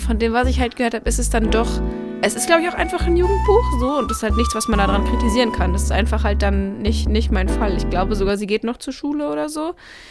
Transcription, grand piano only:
Already playing: E3 A3 B3 C#4 G4
1.43 E3 A3
1.48 B3 D4
1.53 F#4
4.87 A3 D4
4.91 B3 C#4
4.96 F#4
7.46 E3 A3 B3 D4
7.51 G4

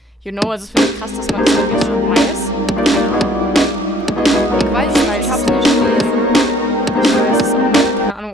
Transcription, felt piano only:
0.76 A#3 D#4 G4 G#4 C5
1.37 A#3 D#4 G4 G#4 C5
1.54 A#3 D#4 G4 G#4 C5
1.71 A#3 D#4 F4 G4 D5
2.16 A#3 D#4 F4 G4 D5
2.76 A#3 D#4 F4 G4 D5
2.94 A#3 D#4 F4 G4 D5
3.10 B3 E4 F#4 G#4 D#5
3.55 B3 E4 F#4 G#4 D#5
4.16 B3 E4 F#4 G#4 D#5
4.33 B3 E4 F#4 G#4 D#5
4.50 B3 D#4 F#4 A#4 C#5
4.94 B3 D#4 F#4 A#4 C#5
5.47 B3 D#4 F#4 A#4 C#5
5.81 A#3 D#4 G4 G#4 C5
6.34 A#3 D#4 G4 G#4 C5
6.95 A#3 D#4 G4 G#4 C5
7.12 A#3 D#4 G4 G#4 C5
7.29 A#3 D#4 F4 G4 D5
7.73 A#3 D#4 F4 G4 D5

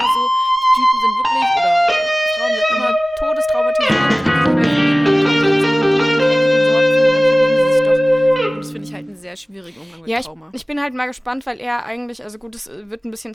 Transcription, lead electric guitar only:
0.01 C6
1.25 A#5
1.42 G5
1.57 F5
1.90 D#5
5.06 G4
5.26 A#4
5.44 G4
5.64 A#4
5.83 G4
6.00 A#4
6.20 C5

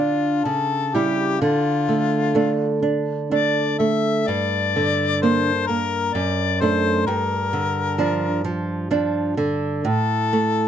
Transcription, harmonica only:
Already playing: F4
0.45 A4
0.94 G4
1.41 F4
3.30 D5
3.78 E5
4.28 D5
5.22 C5
5.67 A#4
6.14 D5
6.61 C5
7.07 A#4
9.84 A4

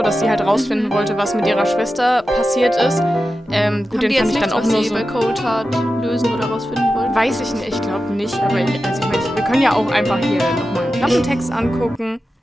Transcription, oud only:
4.19 F4
4.35 E4
4.70 D4
5.21 G4
5.38 F#4
5.73 E4
6.24 A#4
6.42 A4
6.76 G4
8.33 G4
8.49 A#3
8.67 D4
8.84 G4
9.02 A4
9.14 A#4
9.25 A4
9.37 G4
9.54 D#4
9.71 D4
9.88 F3
10.05 A#3
10.22 D4
10.40 E4
10.57 D4
10.75 C4
10.93 A#3
11.10 B3

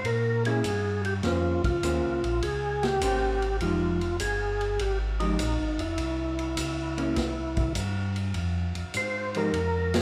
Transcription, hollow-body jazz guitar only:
0.46 A#3 C#4 E4
1.23 A#3 C#4 G#4 C5
1.83 A#3 C#4 G#4 C5
3.02 A#3 C#4 G#4 C5
3.61 F3 G#3 D#4 G4
5.20 F3 G#3 D#4 G4
6.98 A#3 C#4 E4
9.36 F3 G#3 D#4 G4

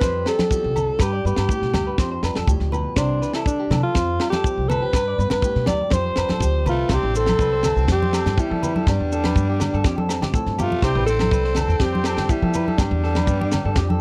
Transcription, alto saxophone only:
Already playing: B4
0.28 A4
1.02 G4
1.27 G4
2.96 D4
3.35 E4
3.46 D4
3.83 F4
4.30 G4
4.69 B4
5.31 B4
5.67 D5
5.93 C5
6.69 F4
6.94 G4
7.17 A4
7.92 G4
8.40 E4
8.88 D4
10.59 F4
10.84 G4
11.06 A4
11.81 G4
12.30 E4
12.78 D4

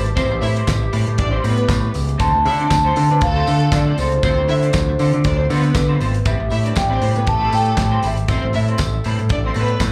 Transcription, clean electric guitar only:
0.06 muted clean electric guitar stroke
0.16 G3 C4 E4 B4
0.31 muted clean electric guitar stroke
0.43 muted clean electric guitar stroke
0.56 G3 C4 E4 C5
0.82 muted clean electric guitar stroke
0.92 G3 C4 E4 B4
1.06 muted clean electric guitar stroke
1.18 muted clean electric guitar stroke
1.31 G3 C4 E4 C5
1.42 G3 C4 E4 B4
1.57 muted clean electric guitar stroke
1.68 muted clean electric guitar stroke
1.82 muted clean electric guitar stroke
2.07 muted clean electric guitar stroke
2.18 C4 F4 A4 C5
2.33 muted clean electric guitar stroke
2.44 muted clean electric guitar stroke
2.58 C4 F4 A4 C5
2.84 C4 F4 A4 C5
2.96 C4 F4 A4 C5
3.10 muted clean electric guitar stroke
3.23 muted clean electric guitar stroke
3.36 C4 F4 A4 C5
3.48 muted clean electric guitar stroke
3.61 muted clean electric guitar stroke
3.73 muted clean electric guitar stroke
3.87 C4 F4 A4 D5
3.99 C4 F4 A4 C5
4.13 muted clean electric guitar stroke
4.24 C4 F4 A4 C5
4.37 muted clean electric guitar stroke
4.49 muted clean electric guitar stroke
4.63 C4 F4 A4 D5
4.88 muted clean electric guitar stroke
4.99 C4 F4 A4 C5
5.14 muted clean electric guitar stroke
5.25 muted clean electric guitar stroke
5.39 muted clean electric guitar stroke
5.50 C4 F4 A4 C5
5.65 muted clean electric guitar stroke
5.75 muted clean electric guitar stroke
5.88 C4 F4 A4 C5
6.00 C4 F4 A4 C5
6.14 muted clean electric guitar stroke
6.26 G3 C4 E4 B4
6.40 muted clean electric guitar stroke
6.51 muted clean electric guitar stroke
6.65 G3 C4 E4 B4
6.77 muted clean electric guitar stroke
6.90 G3 C4 E4 B4
7.01 G3 C4 E4 B4
7.15 muted clean electric guitar stroke
7.27 muted clean electric guitar stroke
7.41 G3 C4 E4 B4
7.52 muted clean electric guitar stroke
7.65 muted clean electric guitar stroke
7.91 G3 C4 E4 C5
8.02 G3 C4 E4 B4
8.16 muted clean electric guitar stroke
8.28 G3 C4 E4 B4
8.44 muted clean electric guitar stroke
8.54 muted clean electric guitar stroke
8.68 G3 C4 E4 C5
8.95 muted clean electric guitar stroke
9.04 G3 C4 E4 B4
9.20 muted clean electric guitar stroke
9.31 muted clean electric guitar stroke
9.46 G3 C4 E4 C5
9.57 G3 C4 E4 B4
9.71 muted clean electric guitar stroke
9.82 muted clean electric guitar stroke

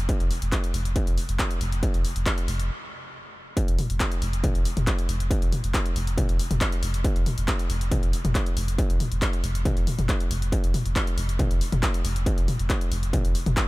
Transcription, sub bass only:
0.20 F1
0.42 F1
0.74 F1
0.85 F1
1.07 F1
1.29 F1
1.61 F1
1.72 F1
1.94 F1
2.16 F1
2.48 F1
2.59 F1
3.68 F1
3.90 F1
4.22 F1
4.33 F1
4.55 F1
4.77 F1
5.09 F1
5.20 F1
5.42 F1
5.64 F1
5.96 F1
6.07 F1
6.29 F1
6.51 F1
6.83 F1
6.94 F1
7.16 F1
7.37 F1
7.70 F1
7.81 F1
8.03 F1
8.24 F1
8.57 F1
8.68 F1
8.90 F1
9.11 F1
9.43 F1
9.55 F1
9.76 F1
9.98 F1
10.30 F1
10.42 F1
10.63 F1
10.85 F1
11.17 F1
11.29 F1
11.51 F1
11.72 F1
12.04 F1
12.16 F1
12.38 F1
12.59 F1
12.91 F1
13.03 F1
13.24 F1
13.46 F1

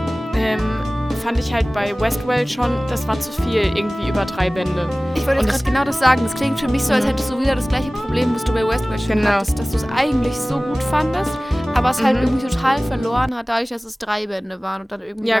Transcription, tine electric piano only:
Already playing: B2 E3 A3 D4 A4
0.33 B2 E3 A3 D4 F#4
1.35 B2 E3 A3 D4 F#4
1.99 B2 E3 A3 D4 A4
2.49 C3 E3 A3 D4 E4
3.38 E3 G#3 B3 D4 F#4
4.01 E3 G#3 B3 D4 E4
4.53 E3 G#3 B3 D4 F#4
5.66 B2 E3 A3 D4 G4
6.06 B2 E3 A3 D4 G4
6.56 B2 E3 A3 D4 F#4
6.69 C3 E3 A3 D4 G4
7.45 B2 E3 A3 D4 G4
8.08 B2 E3 A3 D4 F#4
8.46 B2 E3 A3 D4 F#4
9.47 B2 E3 A3 D4 F#4
10.11 B2 E3 A3 D4 E4
10.60 C3 E3 A3 D4 E4
11.49 E3 G#3 B3 D4 F#4
12.14 E3 G#3 B3 D4 E4
12.64 E3 G#3 B3 D4 G#4
12.76 B2 E3 A3 D4 G4
13.02 E5

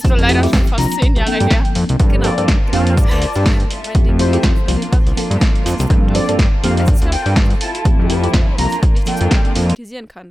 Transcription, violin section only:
2.00 F4 A#4 C5 A5
3.70 F4 A4 E5
4.68 A#3 D4
5.90 C4 A4
7.61 E4
8.58 A#3 D4 F4

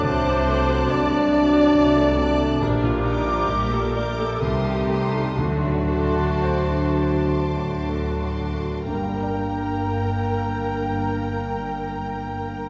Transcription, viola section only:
0.05 C5
0.89 D5
2.62 D4
2.84 F4
3.05 D#4
3.29 F4
3.49 G4
3.73 A4
3.95 A#4
4.20 A4
4.42 G4
5.39 F#4
7.56 F#4
8.85 A#4

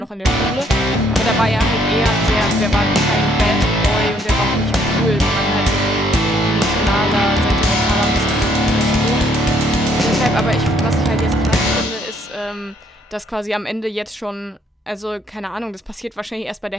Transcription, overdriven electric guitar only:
0.25 D2 A2 D3
0.48 muted overdriven electric guitar stroke
0.70 C3 G3 C4
0.94 D2 A2
1.16 D2 A2 D3
1.38 D2 A2
1.60 G2 D3 G3
2.05 A2 E3 A3
2.27 F2 C3 F3
2.50 D2 A2
2.72 G2 D3 G3
2.95 D2 A2 D3
3.40 G2 D3 G3
3.63 A2 E3 A3
3.85 D2 A2 D3
4.07 muted overdriven electric guitar stroke
4.29 C3 G3 C4
4.53 D2 A2
4.75 D2 A2 D3
4.99 D2 A2
5.21 G2 D3 G3
5.67 G2 D3 G3
6.13 A2 E3 A3
6.63 D2 A2 D3
6.87 G2 D3 G3
7.12 D2 A2 D3
7.63 D2 A2 D3
11.52 D2 A2 D3

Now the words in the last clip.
noch in der mhm. Schule, aber da war er halt eher ein sehr, also der war kein Bad Boy und der war auch nicht cool, sondern halt so ein emotionaler, sentimentaler und das, also, hm, weißt okay. du so. Deshalb, aber ich, was ich halt jetzt krass finde, ist, ähm, dass quasi am Ende jetzt schon, also keine Ahnung, das passiert wahrscheinlich erst bei der